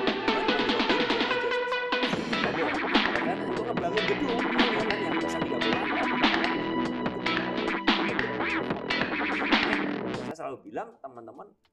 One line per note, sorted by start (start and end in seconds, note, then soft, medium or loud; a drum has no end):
0.00 1.27 E2 medium
0.00 1.27 E3 medium
0.00 1.27 B3 medium
0.00 1.30 B3 medium
0.00 1.27 G4 medium
0.00 1.31 G4 medium
0.00 0.20 B4 loud
0.00 1.27 B4 medium
0.00 1.31 E5 medium
0.00 1.31 A5 medium
0.00 riser medium
0.07 kick loud
0.07 snare medium
0.28 0.47 A4 medium
0.28 snare medium
0.28 closed hi-hat medium
0.48 0.88 B4 medium
0.48 kick medium
0.48 snare medium
0.59 snare medium
0.69 snare medium
0.69 closed hi-hat medium
0.79 snare medium
0.89 1.29 B4 loud
0.89 kick medium
0.89 snare loud
1.00 snare medium
1.10 snare loud
1.10 closed hi-hat medium
1.20 snare medium
1.31 1.50 B4 loud
1.51 1.70 B4 loud
1.72 1.91 B4 loud
1.92 2.11 B4 loud
1.92 snare medium
2.03 snare medium
2.13 2.52 E1 medium
2.13 10.31 G3 medium
2.13 8.66 B3 medium
2.13 8.68 E4 medium
2.13 kick loud
2.13 crash medium
2.13 impact medium
2.33 2.39 E4 medium
2.33 2.39 B4 medium
2.33 2.39 E5 medium
2.33 finger snap medium
2.33 closed hi-hat medium
2.44 finger snap soft
2.44 kick loud
2.54 2.93 D2 loud
2.74 closed hi-hat medium
2.81 10.31 B5 medium
2.95 3.14 G1 loud
2.95 snare loud
2.95 clap medium
3.06 finger snap medium
3.16 3.24 E1 loud
3.16 finger snap medium
3.16 closed hi-hat medium
3.26 3.45 E1 medium
3.47 4.07 B1 loud
3.57 kick medium
3.57 closed hi-hat medium
3.77 kick loud
3.97 4.03 E4 medium
3.97 4.03 B4 medium
3.97 4.03 E5 medium
3.97 finger snap medium
3.97 closed hi-hat medium
4.08 4.37 B1 medium
4.08 finger snap medium
4.29 snare soft
4.39 4.48 G1 loud
4.39 closed hi-hat medium
4.49 4.78 G1 medium
4.59 finger snap medium
4.59 snare loud
4.59 clap medium
4.80 4.89 E1 loud
4.80 kick medium
4.80 closed hi-hat medium
4.90 5.09 E1 loud
4.90 finger snap medium
5.11 5.19 E1 loud
5.21 5.40 E2 loud
5.21 closed hi-hat medium
5.42 5.81 E1 loud
5.42 kick loud
5.62 5.68 E4 medium
5.62 5.68 B4 medium
5.62 5.68 E5 medium
5.62 finger snap medium
5.62 closed hi-hat medium
5.73 finger snap medium
5.73 kick loud
5.83 6.22 D2 loud
6.03 closed hi-hat medium
6.24 6.43 G1 loud
6.24 snare loud
6.24 clap medium
6.34 finger snap medium
6.44 6.53 E1 loud
6.44 finger snap medium
6.44 closed hi-hat medium
6.55 6.74 E1 loud
6.75 7.35 B1 loud
6.85 kick medium
6.85 closed hi-hat medium
7.06 kick loud
7.26 7.32 E4 medium
7.26 7.32 B4 medium
7.26 7.32 E5 medium
7.26 finger snap medium
7.26 closed hi-hat medium
7.37 7.66 B1 medium
7.37 finger snap medium
7.58 snare soft
7.68 7.76 G1 medium
7.68 closed hi-hat medium
7.88 finger snap medium
7.88 snare loud
7.88 clap medium
7.99 8.18 E1 loud
8.09 kick medium
8.09 closed hi-hat medium
8.19 8.38 B1 medium
8.19 finger snap medium
8.40 8.59 E2 loud
8.50 closed hi-hat medium
8.60 8.69 E1 loud
8.70 9.10 E1 loud
8.70 10.31 A3 medium
8.70 10.31 D4 medium
8.70 kick loud
8.90 8.96 E4 medium
8.90 8.96 B4 medium
8.90 8.96 E5 medium
8.90 finger snap medium
8.90 closed hi-hat medium
9.01 finger snap medium
9.01 kick loud
9.11 9.51 D2 loud
9.32 open hi-hat medium
9.53 9.71 G1 loud
9.53 snare loud
9.53 clap medium
9.63 finger snap medium
9.73 9.82 E1 loud
9.73 finger snap medium
9.73 closed hi-hat medium
9.84 10.02 E1 loud
10.04 10.31 B1 loud
10.14 kick medium
10.14 open hi-hat loud
10.21 10.31 A5 medium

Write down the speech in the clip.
Bangunan mau dirobohin bom aja selesai. Iya. roboh ya kan? Untuk ngebangun gedung Iya, ya kan? iya. yang misal 30 lantai pencakar langit itu butuh waktu. Dan itu butuh effort yang gede. Makanya saya selalu bilang teman-teman